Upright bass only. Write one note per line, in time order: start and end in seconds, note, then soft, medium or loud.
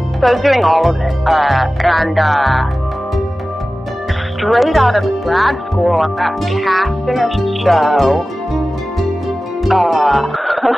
0.00 0.16 C2 loud
0.37 0.66 G2 medium
0.83 1.23 C2 loud
1.49 1.79 C2 medium
1.98 2.27 G2 loud
2.46 2.86 C2 medium
3.14 3.43 D#2 medium
3.61 3.90 A#1 medium
4.09 4.49 D#2 loud
4.75 5.04 G2 medium
5.24 5.53 D2 medium
5.72 6.11 G2 medium
6.37 6.54 G2 loud
6.85 7.14 D2 loud
7.33 7.73 G2 loud
7.99 8.16 F2 loud
8.48 8.77 C2 medium
8.97 9.36 F2 medium
9.63 9.79 G2 loud
10.11 10.36 D2 medium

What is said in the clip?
so I was doing all of it. Uh and uh straight out of grad school I got cast in a show uh